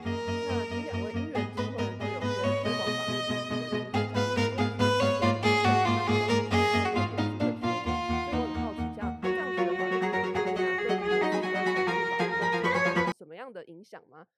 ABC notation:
X:1
M:3/4
L:1/16
Q:1/4=138
K:Ebm
V:1 name="Violin"
e2 e2 e2 e2 e2 e2 | e2 e2 e2 e2 e2 e2 | e2 e2 e2 e2 e2 e2 | f2 f2 f2 f2 f2 f2 |
=d2 d2 d2 d2 d2 d2 | e2 e2 f2 f2 f2 f2 | g2 g2 g2 g2 g2 g2 | [K:G#dor] c z2 c z f c a f c a f |
f z2 f z g f b g f b g | g z2 g z b g c' b g c' b |]
V:2 name="Violin"
B8- B2 z2 | A2 c2 B2 A2 c2 d2 | e8- e2 z2 | A2 c2 B2 A2 c2 d2 |
F2 A2 G2 F2 A2 B2 | A3 G F2 E2 =D2 F2 | F4 E4 z4 | [K:G#dor] A z2 A z c A f c A f c |
d z2 d z f d g f d g f | e z2 e z g e b g e b g |]
V:3 name="Viola"
B,2 B,2 B,2 B,2 B,2 B,2 | C2 C2 C2 C2 C2 C2 | A,2 A,2 A,2 A,2 A,2 A,2 | C2 C2 C2 C2 C2 C2 |
B,2 B,2 B,2 B,2 B,2 B,2 | B,2 B,2 C2 C2 B,2 B,2 | B,2 B,2 B,2 B,2 B,2 B,2 | [K:G#dor] F, z2 F, z F, F, F, F, F, F, F, |
F, z2 F, z F, F, F, F, F, F, F, | E, z2 E, z E, E, E, E, E, E, E, |]
V:4 name="Cello" clef=bass
G,,2 G,,2 G,,2 G,,2 G,,2 G,,2 | A,,2 A,,2 A,,2 A,,2 A,,2 A,,2 | C,2 C,2 C,2 C,2 C,2 C,2 | A,,2 A,,2 A,,2 A,,2 A,,2 A,,2 |
A,,2 A,,2 A,,2 A,,2 A,,2 A,,2 | G,,2 G,,2 A,,2 A,,2 B,,2 B,,2 | E,,2 E,,2 E,,2 E,,2 E,,2 E,,2 | [K:G#dor] F3 E F3 G A2 G2 |
F2 G2 G2 D2 F4 | A3 G A3 B c2 B2 |]